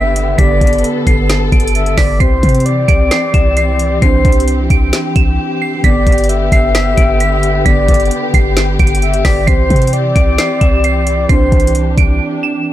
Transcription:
Already playing: 808-style bass G1, synth keys D3 B3 G4, string section D3 B3 G4, soft synth lead E5, synth bell B6, impact
0.16 closed hi-hat
0.36 808-style bass G1, synth keys D3 B3 G4, string section A4, soft synth lead D5, synth bell B6, kick, closed hi-hat
0.61 808-style bass G1, kick, closed hi-hat
0.67 closed hi-hat
0.73 closed hi-hat
0.78 closed hi-hat
0.84 closed hi-hat
1.07 808-style bass G1, synth bell C7, kick, closed hi-hat
1.30 snare, closed hi-hat
1.52 808-style bass G1, synth bell D7, kick, closed hi-hat
1.60 closed hi-hat
1.67 closed hi-hat
1.75 soft synth lead E5, closed hi-hat
1.86 closed hi-hat
1.98 808-style bass G1, soft synth lead D5, synth bell B6, kick, snare, open hi-hat
2.18 808-style bass C2, synth keys E3 C4 G4, string section E3 C4 G4, soft synth lead C5, synth bell C7, kick, closed hi-hat
2.43 808-style bass C3, kick, closed hi-hat
2.49 closed hi-hat
2.55 closed hi-hat
2.60 closed hi-hat
2.66 soft synth lead D5, closed hi-hat
2.88 808-style bass C2, synth bell D7, kick, closed hi-hat
3.11 synth bell C7, snare, closed hi-hat
3.34 808-style bass C2, synth bell E7, kick, closed hi-hat
3.57 synth bell C7, closed hi-hat
3.79 closed hi-hat
4.00 808-style bass C2, synth keys E3 C4 D4, soft synth lead C5, synth bell C7, kick, closed hi-hat
4.25 808-style bass C2, kick, closed hi-hat
4.32 closed hi-hat
4.40 closed hi-hat
4.48 closed hi-hat
4.70 808-style bass C2, synth bell D7, kick, closed hi-hat
4.93 snare, closed hi-hat
5.16 808-style bass C2, synth bell E7, kick, closed hi-hat
5.62 synth bell C7
5.82 808-style bass G1, synth keys D3 B3 G4, string section D3 B3, soft synth lead D5, synth bell B6, kick, closed hi-hat
6.07 808-style bass G1, kick, closed hi-hat
6.12 closed hi-hat
6.18 closed hi-hat
6.24 closed hi-hat
6.29 soft synth lead E5, closed hi-hat
6.52 808-style bass G1, synth bell C7, kick, closed hi-hat
6.75 synth bell B6, snare, closed hi-hat
6.97 808-style bass G1, synth bell D7, kick, closed hi-hat
7.20 synth bell B6, closed hi-hat
7.43 closed hi-hat
7.64 808-style bass G1, synth keys D3 B3 G4, soft synth lead D5, synth bell B6, kick, closed hi-hat
7.88 808-style bass G1, kick, closed hi-hat
7.94 closed hi-hat
8.00 closed hi-hat
8.05 closed hi-hat
8.11 closed hi-hat
8.34 808-style bass G1, synth bell C7, kick, closed hi-hat
8.57 snare, closed hi-hat
8.79 808-style bass G1, synth bell D7, kick, closed hi-hat
8.87 closed hi-hat
8.95 closed hi-hat
9.02 soft synth lead E5, closed hi-hat
9.14 closed hi-hat
9.25 808-style bass G1, soft synth lead D5, synth bell B6, kick, snare, open hi-hat
9.46 808-style bass C2, synth keys E3 C4 G4, string section E3 C4, soft synth lead C5, synth bell C7, kick, closed hi-hat
9.70 808-style bass C3, kick, closed hi-hat
9.76 closed hi-hat
9.82 closed hi-hat
9.87 closed hi-hat
9.93 soft synth lead D5, closed hi-hat
10.15 808-style bass C2, synth bell D7, kick, closed hi-hat
10.38 synth bell C7, snare, closed hi-hat
10.61 808-style bass C2, synth bell E7, kick, closed hi-hat
10.84 synth bell C7, closed hi-hat
11.07 closed hi-hat
11.28 808-style bass C2, synth keys E3 C4 D4, string section D4, soft synth lead C5, synth bell C7, kick, closed hi-hat
11.52 808-style bass C2, kick, closed hi-hat
11.60 closed hi-hat
11.67 closed hi-hat
11.75 closed hi-hat
11.98 808-style bass C2, synth bell D7, kick, closed hi-hat
12.43 synth bell E7

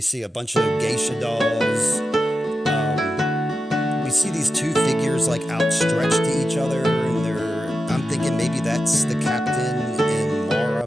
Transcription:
0.56 steel-string acoustic guitar D3 A3 D4 F#4, koto A4
0.87 steel-string acoustic guitar A3 D4 F#4
1.08 steel-string acoustic guitar D3 A3 D4 F#4
1.40 steel-string acoustic guitar A3 D4 F#4, koto C#5
1.60 steel-string acoustic guitar D3 A3 D4 F#4, koto B4
1.92 steel-string acoustic guitar A3 D4 F#4
2.12 steel-string acoustic guitar D3 A3 D4 F#4, koto A4
2.44 steel-string acoustic guitar A3 D4 F#4
2.65 steel-string acoustic guitar D3 A3 D4 F#4, koto F#4
2.96 steel-string acoustic guitar A3 D4 F#4, koto E4
3.17 steel-string acoustic guitar D3 A3 D4 F#4, koto F#4
3.49 steel-string acoustic guitar A3 D4 F#4
3.70 steel-string acoustic guitar D3 A3 D4 F#4, koto F#4
4.02 steel-string acoustic guitar A3 D4 F#4
4.22 steel-string acoustic guitar D3 A3 D4 F#4
4.54 steel-string acoustic guitar A3 D4 F#4
4.75 steel-string acoustic guitar A2 E3 A3 C#4 E4, koto A4
5.06 steel-string acoustic guitar A3 C#4 E4
5.27 steel-string acoustic guitar E3 A3 C#4 E4
5.58 steel-string acoustic guitar A3 C#4 E4, koto C#5
5.79 steel-string acoustic guitar A2 E3 A3 C#4 E4, koto B4
6.03 koto G#4
6.11 steel-string acoustic guitar A3 C#4 E4, koto A4
6.31 steel-string acoustic guitar E3 A3 C#4 E4
6.64 steel-string acoustic guitar A3 C#4 E4
6.84 steel-string acoustic guitar A2 E3 A3 C#4 E4, koto A4
7.16 steel-string acoustic guitar A3 C#4 E4
7.36 steel-string acoustic guitar E3 A3 C#4 E4
7.67 steel-string acoustic guitar A3 C#4 E4
7.88 steel-string acoustic guitar A2 E3 A3 C#4 E4
8.20 steel-string acoustic guitar A3 C#4 E4
8.40 steel-string acoustic guitar E3 A3 C#4 E4
8.73 steel-string acoustic guitar A3 C#4 E4
8.93 steel-string acoustic guitar D3 A3 D4 F#4
9.24 steel-string acoustic guitar A3 D4 F#4, koto F#4
9.46 steel-string acoustic guitar D3 A3 D4 F#4, koto F#4
9.77 steel-string acoustic guitar A3 D4 F#4
9.98 steel-string acoustic guitar D3 A3 D4 F#4, koto A4
10.29 steel-string acoustic guitar A3 D4 F#4
10.50 steel-string acoustic guitar D3 A3 D4 F#4, koto B4

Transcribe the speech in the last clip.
see a bunch of geisha dolls. Um, we see these two figures like outstretched to each other and they're i'm thinking maybe that's the captain and mara